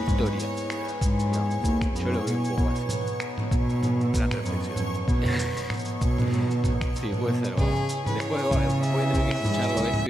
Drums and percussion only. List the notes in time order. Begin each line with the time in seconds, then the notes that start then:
0.08 kick, shaker
0.26 shaker
0.39 shaker
0.57 shaker
0.70 finger snap, shaker
0.88 shaker
1.01 kick, shaker
1.19 shaker
1.33 shaker
1.51 shaker
1.64 kick, shaker
1.81 finger snap, kick, shaker
1.96 shaker
2.13 shaker
2.27 shaker
2.44 shaker
2.58 kick, shaker
2.76 shaker
2.89 mid tom, shaker
3.07 shaker
3.20 finger snap, shaker
3.38 mid tom, shaker
3.51 kick, shaker
3.69 shaker
3.83 mid tom, shaker
4.01 shaker
4.14 kick, shaker
4.31 finger snap, mid tom, shaker
4.45 shaker
4.63 shaker
4.76 mid tom, shaker
4.94 shaker
5.08 kick, shaker
5.25 mid tom, shaker
5.39 shaker
5.57 shaker
5.70 finger snap, mid tom, shaker
5.74 shaker
5.76 shaker
5.79 shaker
5.81 shaker
5.85 shaker
5.88 shaker
6.01 kick, shaker
6.18 mid tom, shaker
6.22 mid tom
6.28 mid tom
6.33 mid tom, shaker
6.38 mid tom
6.43 mid tom
6.51 shaker
6.64 kick, mid tom, shaker
6.81 finger snap, kick, shaker
6.96 shaker
7.13 mid tom, shaker
7.44 shaker
7.58 kick, mid tom, shaker
7.76 shaker
7.89 shaker
8.06 mid tom, shaker
8.20 finger snap, shaker
8.38 shaker
8.51 kick, mid tom, shaker
8.70 shaker
8.83 shaker
9.01 shaker
9.14 kick, shaker
9.31 finger snap, shaker
9.34 shaker
9.36 shaker
9.38 shaker
9.40 shaker
9.42 shaker
9.44 mid tom, shaker
9.46 shaker
9.63 shaker
9.77 shaker
9.94 mid tom, shaker